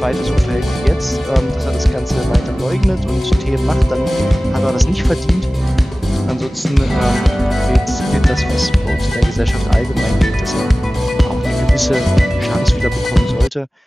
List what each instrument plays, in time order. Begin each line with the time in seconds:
Already playing: string section C4 F#4 D5, soft synth lead A4
0.01 analog synth pad D3 F#3 A3 C4 B4, closed hi-hat, high bongo
0.13 analog synth pad D3 F#3 A3 C4 F#4, open hi-hat, low conga, cabasa
0.25 fingered electric bass A1, closed hi-hat, high bongo, cabasa
0.37 soft synth lead F#4, kick, snare, closed hi-hat, cabasa
0.50 fingered electric bass A1, analog synth pad D3 F#3 A3 C4 F#4, closed hi-hat, high conga
0.62 fingered electric bass C2, soft synth lead A4, open hi-hat, cabasa
0.75 closed hi-hat, low conga, cabasa
0.87 fingered electric bass D2, kick, closed hi-hat, cabasa
1.00 fingered electric bass C2, closed hi-hat
1.11 fingered electric bass D2, open hi-hat, high conga, cabasa
1.25 closed hi-hat, cabasa
1.36 soft synth lead B4, kick, snare, closed hi-hat, cabasa
1.49 fingered electric bass D2, closed hi-hat
1.60 analog synth pad D3 F#3 A3 C4 F#4, soft synth lead A4, open hi-hat, high bongo, cabasa
1.73 closed hi-hat, cabasa
1.85 kick, snare, closed hi-hat, high conga, cabasa
1.98 closed hi-hat, high bongo
2.09 fingered electric bass C2, analog synth pad D3 F#3 A3 C4 F#4, open hi-hat, low conga, cabasa
2.22 fingered electric bass A1, analog synth pad D3 F#3 A3 C4 F#4, closed hi-hat, cabasa
2.34 kick, snare, closed hi-hat, cabasa
2.47 closed hi-hat, high conga
2.58 fingered electric bass C3, string section C4 E4 C5, open hi-hat, cabasa
2.72 closed hi-hat, cabasa
2.83 fingered electric bass C2, kick, closed hi-hat, cabasa
2.96 fingered electric bass G2, closed hi-hat
3.08 fingered electric bass C2, soft synth lead F#4, open hi-hat, high conga, cabasa
3.21 closed hi-hat, cabasa
3.32 soft synth lead G4, kick, snare, closed hi-hat, high bongo, cabasa
3.46 fingered electric bass C2, closed hi-hat
3.57 analog synth pad E3 G3 B3 C4 G4, open hi-hat, high bongo, cabasa
3.70 closed hi-hat, cabasa
3.82 soft synth lead C5, kick, closed hi-hat, high conga, cabasa
3.94 analog synth pad E3 G3 B3 C4 B4, closed hi-hat, high bongo
4.06 analog synth pad E3 G3 B3 C4 G4, open hi-hat, low conga, cabasa
4.19 fingered electric bass G2, closed hi-hat, high bongo, cabasa
4.31 kick, snare, closed hi-hat, cabasa
4.43 fingered electric bass G2, analog synth pad E3 G3 B3 C4 G4, closed hi-hat, high conga
4.56 fingered electric bass G2, soft synth lead C5, open hi-hat, cabasa
4.68 closed hi-hat, low conga, cabasa
4.81 fingered electric bass C2, soft synth lead G4, kick, closed hi-hat, cabasa
4.92 fingered electric bass G2, closed hi-hat
5.04 fingered electric bass C2, kick, open hi-hat, high conga, cabasa
5.18 closed hi-hat, cabasa
5.29 kick, snare, closed hi-hat, high bongo, cabasa
5.42 fingered electric bass C2, closed hi-hat
5.53 analog synth pad E3 G3 B3 C4 G4, open hi-hat, high bongo, cabasa
5.67 closed hi-hat, cabasa
5.78 kick, snare, closed hi-hat, high conga, cabasa
5.92 closed hi-hat, high bongo
6.03 fingered electric bass G1, analog synth pad E3 G3 B3 C4 E4, open hi-hat, low conga, cabasa
6.16 fingered electric bass G2, closed hi-hat, cabasa
6.28 snare
6.40 snare
6.65 snare
6.76 fingered electric bass G1, analog synth pad D3 G3 A3 B3 F#5, string section A3 B4, kick, closed hi-hat, crash, cabasa
6.89 fingered electric bass D2, clean electric guitar G4, closed hi-hat, cabasa
7.01 fingered electric bass G1, open hi-hat, cabasa
7.13 clean electric guitar G4, closed hi-hat, cabasa
7.26 soft synth lead D5, clean electric guitar G5, kick, snare, closed hi-hat, high bongo, cabasa
7.39 fingered electric bass G1, closed hi-hat, high conga, cabasa
7.50 analog synth pad D3 G3 A3 B3 F#4, clean electric guitar G4, soft synth lead E5, open hi-hat, high bongo, cabasa
7.64 closed hi-hat, cabasa
7.75 clean electric guitar G4, soft synth lead F#5, kick, closed hi-hat, cabasa
7.88 analog synth pad D3 G3 A3 B3 A4, closed hi-hat, high bongo, high conga, cabasa
7.99 analog synth pad D3 G3 A3 B3 F#4, clean electric guitar G4, open hi-hat, low conga, cabasa
8.12 fingered electric bass D2, closed hi-hat, high bongo, cabasa
8.24 clean electric guitar A4, kick, snare, closed hi-hat, cabasa
8.37 fingered electric bass D2, analog synth pad D3 G3 A3 B3 F#4, clean electric guitar B4, closed hi-hat, cabasa
8.49 fingered electric bass D2, soft synth lead B4, open hi-hat, cabasa
8.62 clean electric guitar G4, closed hi-hat, low conga, cabasa
8.74 fingered electric bass G1, kick, closed hi-hat, cabasa
8.87 fingered electric bass D2, clean electric guitar G4, closed hi-hat, cabasa
8.98 fingered electric bass G1, open hi-hat, cabasa
9.10 clean electric guitar G4, closed hi-hat, cabasa
9.22 clean electric guitar G5, kick, snare, closed hi-hat, cabasa
9.35 fingered electric bass G1, closed hi-hat, high conga, cabasa
9.47 analog synth pad D3 G3 A3 B3 F#4, clean electric guitar G4, kick, open hi-hat, high bongo, cabasa
9.60 closed hi-hat, cabasa
9.71 fingered electric bass B1, clean electric guitar G4, kick, snare, closed hi-hat, cabasa
9.84 closed hi-hat, high bongo, cabasa
9.96 fingered electric bass B1, analog synth pad D3 G3 A3 B3 E4, clean electric guitar G4, open hi-hat, high conga, low conga, cabasa
10.09 fingered electric bass G1, closed hi-hat, cabasa
10.21 clean electric guitar A4, kick, snare, closed hi-hat, cabasa
10.33 analog synth pad D3 G3 A3 B3 F#4, clean electric guitar B4, closed hi-hat, cabasa
10.45 analog synth pad D3 F#3 A3 B3 F#4, string section D4 B4, open hi-hat, cabasa
10.58 clean electric guitar B4, closed hi-hat, cabasa
10.70 fingered electric bass B1, kick, closed hi-hat, cabasa
10.82 fingered electric bass A2, clean electric guitar B4, closed hi-hat, cabasa
10.94 fingered electric bass B1, soft synth lead B4, open hi-hat, cabasa
11.07 clean electric guitar B4, closed hi-hat, cabasa
11.19 clean electric guitar B5, kick, snare, closed hi-hat, high bongo, cabasa
11.31 fingered electric bass B1, closed hi-hat, high conga, cabasa
11.43 analog synth pad D3 F#3 A3 B3 F#4, clean electric guitar B4, soft synth lead E5, open hi-hat, high bongo, cabasa
11.56 closed hi-hat, cabasa
11.68 clean electric guitar B4, soft synth lead D5, kick, closed hi-hat, cabasa
11.81 analog synth pad D3 F#3 A3 B3 B4, closed hi-hat, high bongo, high conga, cabasa
11.92 analog synth pad D3 F#3 A3 B3 F#4, clean electric guitar B4, soft synth lead E5, open hi-hat, low conga, cabasa
12.06 fingered electric bass F#2, closed hi-hat, high bongo, cabasa
12.17 clean electric guitar B4, soft synth lead D5, kick, snare, closed hi-hat, cabasa
12.30 fingered electric bass F#2, analog synth pad D3 F#3 A3 B3 F#4, clean electric guitar E5, closed hi-hat, cabasa
12.42 fingered electric bass A2, soft synth lead D5, open hi-hat, cabasa
12.55 clean electric guitar B4, closed hi-hat, low conga, cabasa
12.67 fingered electric bass B1, soft synth lead B4, kick, closed hi-hat, cabasa
12.80 fingered electric bass A2, clean electric guitar B4, closed hi-hat, cabasa
12.91 fingered electric bass B1, open hi-hat, cabasa
13.05 clean electric guitar B4, closed hi-hat, cabasa
13.16 soft synth lead B4, clean electric guitar B5, kick, snare, closed hi-hat, high bongo, cabasa
13.29 fingered electric bass B1, closed hi-hat, high conga, cabasa
13.40 analog synth pad D3 F#3 A3 B3 F#4, clean electric guitar B4, kick, open hi-hat, high bongo, cabasa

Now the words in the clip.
weiter so verhält wie jetzt, ähm, dass er das Ganze weiter leugnet und Themen macht, dann hat er das nicht verdient. Ansonsten ähm, gilt, gilt das, was bei uns in der Gesellschaft allgemein gilt, dass er ähm, auch eine gewisse Chance wieder bekommen sollte.